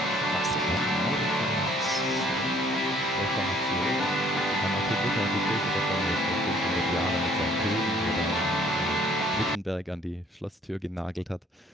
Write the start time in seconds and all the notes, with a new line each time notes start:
0.04 D3 F#3 A3 D4
0.23 D3 F#3 A3 D4
0.59 D3 F#3 A3 D4
0.77 D3 F#3 A3 D4
1.12 D3 F#3 A3 D4
1.31 D3 F#3 A3 D4
1.67 C3 G3 C4 E4
1.84 C3 G3 C4 E4
2.20 C3 G3 C4 E4
2.38 C3 G3 C4 E4
2.74 C3 G3 C4 E4
2.92 C3 G3 C4 E4
3.28 C3 G3 C4 E4
3.45 C3 G3 C4 E4
3.81 C3 G3 C4 E4
3.99 G2 D3 G3 B3 D4
4.36 G2 D3 G3 B3 D4
4.53 G2 D3 G3 B3 D4
4.89 G2 D3 G3 B3 D4
5.07 G2 D3 G3 B3 D4
5.44 G2 D3 G3 B3 D4
5.61 G2 D3 G3 B3 D4
5.98 G2 D3 G3 B3 D4
6.16 A2 E3 A3 C4 E4
6.53 A2 E3 A3 C4 E4
6.71 A2 E3 A3 C4 E4
7.06 A2 E3 A3 C4 E4
7.24 A2 E3 A3 C4 E4
7.60 A2 E3 A3 C4 E4
7.78 A2 E3 A3 C4 E4
8.14 A2 E3 A3 C4 E4
8.32 D3 F#3 A3 D4
8.67 D3 F#3 A3 D4
8.85 D3 F#3 A3 D4
9.20 D3 F#3 A3 D4
9.39 D3 F#3 A3 D4